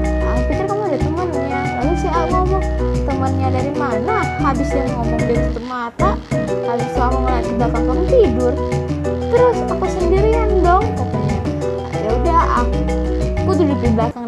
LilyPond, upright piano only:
\new Staff \with { instrumentName = "Upright piano" } { \time 4/4 \key e \minor \tempo 4 = 187 <dis dis' fis'>8 <b, b b'>4 <dis dis' fis'>4 <dis dis' fis'>4 <b, b b'>8 | <b, b b'>8 <b, b b'>4 <d d' e'>4 <b, b b'>8 <d d' e'>8 <dis dis' fis'>8~ | <dis dis' fis'>8 <b, b b'>4 <dis dis' fis'>4 <dis dis' fis'>4 <b, b b'>8 | <b, b b'>8 <b, b b'>4 <d d' e'>4 <b, b b'>8 <d d' e'>8 <dis dis' fis'>8 |
<a b dis'>8 <a b dis'>8 r4. <a b dis'>8 r8 <a b dis'>8 | <b, b b'>4 <e e' e''>8 <b, b b'>4 <e e' e''>8 <b b' b''>8 <dis dis' dis''>8~ | <dis dis' dis''>8 <fis fis' fis''>4 <dis dis' dis''>4 <b b' b''>4 <d d' d''>8 | <b, b b'>4 <e e' e''>8 <b, b b'>4 <e e' e''>8 <b b' b''>8 <dis dis' dis''>8~ |
<dis dis' dis''>8 <fis fis' fis''>4 <dis dis' dis''>4 <b b' b''>4 <d d' d''>8 | <b, b b'>4 <e e' e''>8 <b, b b'>4 <e e' e''>8 <b b' b''>8 <dis dis' dis''>8~ | <dis dis' dis''>8 <fis fis' fis''>4 <dis dis' dis''>4 <b b' b''>4 <d d' d''>8 | }